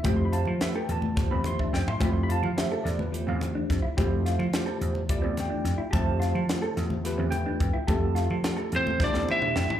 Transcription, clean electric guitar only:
X:1
M:7/8
L:1/16
Q:1/4=107
K:Flyd
V:1 name="Clean electric guitar"
G2 F2 z A2 z2 C2 D2 E | G2 F2 z A2 z2 C2 D2 E | G2 F2 z A2 z2 C2 D2 E | G2 F2 z A2 z2 C2 D2 E |
G2 F2 z A2 z2 C2 D2 E |]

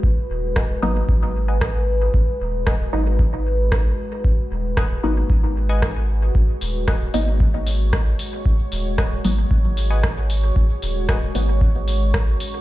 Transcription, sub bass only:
X:1
M:4/4
L:1/8
Q:1/4=114
K:G#m
V:1 name="Sub bass" clef=bass
G,,, D,,,2 G,,, G,,,4 | G,,, D,,,2 G,,,4 z | G,,, D,,,2 G,,, G,,,4 | G,,, D,,,2 G,,,4 z |
G,,, D,,,2 G,,, G,,,4 | G,,, D,,,2 G,,,4 z |]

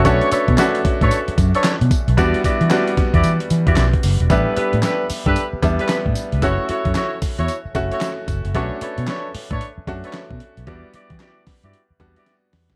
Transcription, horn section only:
X:1
M:4/4
L:1/16
Q:"Swing 16ths" 1/4=113
K:Edor
V:1 name="Horn section"
[DABc] z [DABc] z [DABc] z2 [DABc] z3 [DABc] z4 | [EFGd] z [EFGd] z [EFGd] z2 [EFGd] z3 [EFGd] z4 | [DGAB] z [DGAB] z [DGAB] z2 [DGAB] z3 [DGAB] z4 | [EFAc] z [EFAc] z [EFAc] z2 [EFAc] z3 [EFAc] z4 |
[DABc] z [DABc] z [DABc] z2 [DABc] z3 [DABc] z4 | [EFGd] z [EFGd] z [EFGd] z2 [EFGd] z3 [EFGd] z4 |]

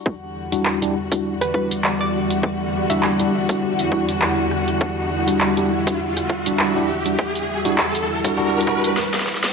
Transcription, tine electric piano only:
X:1
M:4/4
L:1/16
Q:"Swing 16ths" 1/4=101
K:Em
V:1 name="Tine electric piano"
z3 [G,DEF]2 [G,DEG] z [G,DEF] z2 [G,DEF] z4 z | z3 [G,DEF]2 [G,DEG] z [G,DEF] z2 [G,DEF] z4 z | z3 [G,DEF]2 [G,DEG] z [G,DEF] z3 [G,DEF]2 [G,DEG] z [G,DEF] | z3 [G,DEF] z3 [G,DEF] [G,DEF]2 [G,DEF]2 z4 |]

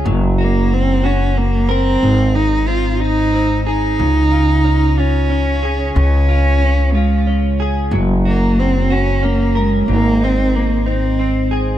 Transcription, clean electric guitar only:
X:1
M:6/8
L:1/8
Q:3/8=61
K:Db
V:1 name="Clean electric guitar"
G, G2 G2 B | A,, E C E C A | D, F D F D A | D, F D F D A |
G, G2 G D B | A,, E C E C A |]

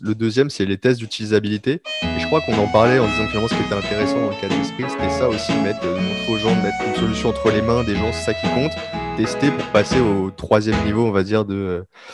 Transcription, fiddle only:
X:1
M:4/4
L:1/8
Q:"Swing" 1/4=122
K:E
V:1 name="Fiddle"
z6 z d | e2 f2 e d2 e | c A2 B c e2 c | d2 f2 d c2 d |
e6 z2 | z8 |]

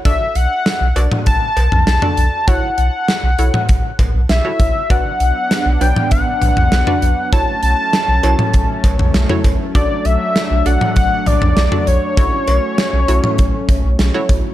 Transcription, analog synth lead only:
X:1
M:4/4
L:1/8
Q:1/4=99
K:Amix
V:1 name="Analog synth lead"
e f2 z a2 a2 | f f4 z e2 | f3 g f4 | a a4 z3 |
d e2 f f d2 c- | c6 z2 |]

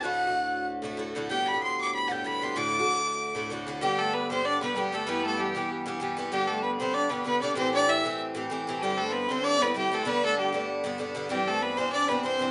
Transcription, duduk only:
X:1
M:4/4
L:1/8
Q:"Swing" 1/4=192
K:G
V:1 name="Duduk"
z8 | z8 | z8 | G, A, B,2 D B, G, A, |
B, A, G,2 z4 | G, A, B, C D B, B, D | C D E2 z4 | G, A, B, C D B, G, A, |
B, A, G, A, z4 | G, A, B,2 D B, C2 |]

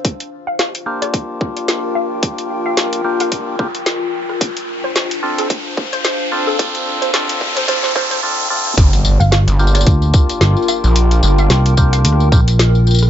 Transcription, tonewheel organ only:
X:1
M:4/4
L:1/8
Q:"Swing 16ths" 1/4=110
K:Gm
V:1 name="Tonewheel organ"
z3 [B,DFG]4- [B,DFG]- | [B,DFG]3 [B,DFG]2 [B,DFG] z2 | z3 [CDFA] z3 [CDFA] | [CDFA]2 [CDFA]2 [CDFA] [CDFA] [CDFA] [CDFA] |
z3 [B,DFG]4- [B,DFG]- | [B,DFG]3 [B,DFG]2 [B,DFG] z2 |]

